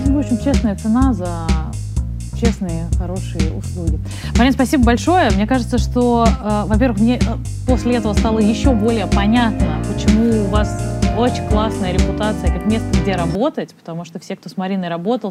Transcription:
<<
  \new Staff \with { instrumentName = "Twelve-string acoustic guitar" } { \time 4/4 \key aes \lydian \tempo 4 = 126 r1 | r1 | r1 | r1 |
<aes c' f' c'' ees''>4 <c' f' c'' ees''>8 <f' c'' ees''>4. <c' f' c'' ees''>8 <f' c'' ees''>8 | <bes, d f bes d' aes'>4 <f bes d' aes'>8 <f bes d' aes'>4. <f bes d' aes'>8 <f bes d' aes'>8 | <g, d f b d' g'>4 <f b d' g'>8 <f b d' g'>4. <f b d' g'>8 <f b d' g'>8 | }
  \new Staff \with { instrumentName = "Clean electric guitar" } { \time 4/4 \key aes \lydian r1 | r1 | r1 | r1 |
aes,8 aes8 c'8 aes8 f'8 aes8 f'8 c'8 | bes,8 aes8 d'8 aes8 f'8 aes8 f'8 d'8 | g,8 b8 d'8 b8 g'8 b8 g'8 c'16 d'16 | }
  \new Staff \with { instrumentName = "Picked electric bass" } { \clef bass \time 4/4 \key aes \lydian aes,,8. ees,4~ ees,16 aes,8 aes,,8 c,8 aes,,8 | bes,,8. c,8 r16 bes,,8 aes,,8 bes,,8 aes,,8 f,,8 | g,,8. d,4~ d,16 g,8 g,,8 b,,8 b,,8 | c,8. d,8 r16 c,8 bes,,8 c,8 bes,,8 g,,8 |
aes,,8. ees,4~ ees,16 aes,8 aes,,8 c,8 aes,,8 | bes,,8. c,8 r16 bes,,8 aes,,8 bes,,8 aes,,8 f,,8 | g,,8. d,4. r16 g,,8 b,,8 d,8 | }
  \new DrumStaff \with { instrumentName = "Drums" } \drummode { \time 4/4 <hh bd>8 hho8 <hh bd sn>8 hho8 <hh bd>8 hho8 <hh bd sn>8 hho8 | <hh bd>8 hho8 <hh bd sn>8 hho8 <hh bd>8 hho8 <hh bd sn>8 hho8 | <hh bd>8 hho8 <hh bd sn>8 hho8 <hh bd>8 hho8 <hh bd sn>8 hho8 | <hh bd>8 hho8 <hh bd sn>8 hho8 <hh bd>8 hho8 <hh bd sn>8 hho8 |
<hh bd>8 hho8 <hh bd sn>8 hho8 <hh bd>8 hho8 <hh bd sn>8 hho8 | <hh bd>8 hho8 <hh bd sn>8 hho8 <hh bd>8 hho8 <hh bd sn>8 hho8 | <hh bd>8 hho8 <hh bd sn>8 hho8 <hh bd>8 hho8 <hh bd sn>8 hho8 | }
>>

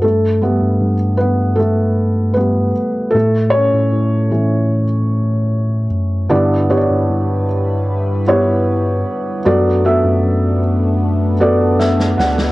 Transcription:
<<
  \new Staff \with { instrumentName = "Felt piano" } { \time 4/4 \key g \lydian \tempo 4 = 77 << { <a a'>4. <b b'>8 <a a'>4 b'4 | <a a'>8 <cis' cis''>2. r8 | r1 | r2. e''8 fis''8 | } \\ { r1 | r1 | <b e' g' d''>8 <b e' g' cis'' d''>2 <b e' g' cis''>4. | <b fis' a' d''>8 <b fis' a' e''>2 <b fis' a' d''>4. | } >> }
  \new Staff \with { instrumentName = "Felt piano" } { \clef bass \time 4/4 \key g \lydian r8 <g a b>8 r2 <g a b>8 r8 | r4. <e a cis'>8 r2 | <g, d>4. r2 r8 | fis4. r2 r8 | }
  \new Staff \with { instrumentName = "Analog synth pad" } { \time 4/4 \key g \lydian r1 | r1 | <g e' b'>1 | <a b d'>1 | }
  \new Staff \with { instrumentName = "Tine electric piano" } { \clef bass \time 4/4 \key g \lydian g,8. g,16 g,2~ g,8 r8 | a,8. a,16 a,2~ a,8 fis,8 | g,8. g,16 g,2~ g,8 r8 | fis,8. fis,16 fis,2~ fis,8 d,8 | }
  \new DrumStaff \with { instrumentName = "Drums" } \drummode { \time 4/4 r4 r4 r4 r4 | r4 r4 r4 r4 | r4 r4 r4 r4 | r4 r4 r4 sn16 sn16 sn16 sn16 | }
>>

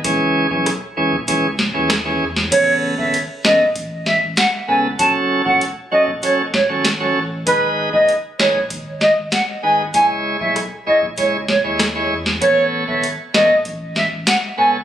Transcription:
<<
  \new Staff \with { instrumentName = "Flute" } { \time 4/4 \key a \lydian \tempo 4 = 97 r1 | cis''8 r16 e''8 r16 dis''8 r8 e''16 r16 fis''16 r16 gis''16 r16 | a''16 r8 fis''16 r8 dis''16 r16 cis''16 r16 cis''16 r4 r16 | b'8 r16 dis''8 r16 cis''8 r8 dis''16 r16 fis''16 r16 gis''16 r16 |
gis''16 r8 e''16 r8 dis''16 r16 cis''16 r16 cis''16 r4 r16 | cis''8 r16 e''8 r16 dis''8 r8 e''16 r16 fis''16 r16 gis''16 r16 | }
  \new Staff \with { instrumentName = "Tonewheel organ" } { \time 4/4 \key a \lydian <e cis' gis'>8. <e cis' gis'>16 r8 <e cis' gis'>16 r16 <e cis' gis'>16 r8 <e cis' gis'>16 r16 <e cis' gis'>16 r8 | <cis b a'>8. <cis b a'>16 r8 <cis b a'>16 r4. r16 <cis b a'>16 r16 | <fis cis' a'>8. <fis cis' a'>16 r8 <fis cis' a'>16 r16 <fis cis' a'>16 r8 <fis cis' a'>16 r16 <fis cis' a'>16 r8 | <gis dis' b'>8. <gis dis' b'>16 r8 <gis dis' b'>16 r4. r16 <gis dis' b'>16 r16 |
<gis e' cis''>8. <gis e' cis''>16 r8 <gis e' cis''>16 r16 <gis e' cis''>16 r8 <gis e' cis''>16 r16 <gis e' cis''>16 r8 | <b a' cis''>8. <b a' cis''>16 r8 <b a' cis''>16 r4. r16 <b a' cis''>16 r16 | }
  \new Staff \with { instrumentName = "Sub bass" } { \clef bass \time 4/4 \key a \lydian cis,8. b,,8 r16 cis,16 r16 cis,8. dis,8. e,8 | a,,8. gis,,8 r16 a,,16 r16 a,,8. a,,16 r8 cis,8 | fis,,8. e,,8 r16 fis,,16 r16 fis,,8. gis,,8. a,,8 | gis,,8. fis,,8 r16 gis,,16 r16 gis,,8. gis,,16 r8 gis,,8 |
cis,8. b,,8 r16 cis,16 r16 cis,8. dis,8. e,8 | a,,8. gis,,8 r16 a,,16 r16 a,,8. a,,16 r8 cis,8 | }
  \new DrumStaff \with { instrumentName = "Drums" } \drummode { \time 4/4 <hh bd>8. bd16 <hh ss>8. bd16 <hh bd>8 <bd sn>8 <hh ss sn>8. sn16 | <cymc hh bd>8. bd16 hh8 sn16 bd16 <hh bd>8 sn8 <hh sn>4 | <hh bd>8. bd16 hh8. bd16 hh8 <bd sn>8 <hh sn>4 | <hh bd>8. bd16 hh8 sn16 bd16 <hh bd>8 sn8 <hh sn>4 |
<hh bd>8. bd16 <hh ss>8. bd16 <hh bd>8 <bd sn>8 <hh ss sn>8. sn16 | <hh bd>8. bd16 hh8 sn16 bd16 <hh bd>8 sn8 <hh sn>4 | }
>>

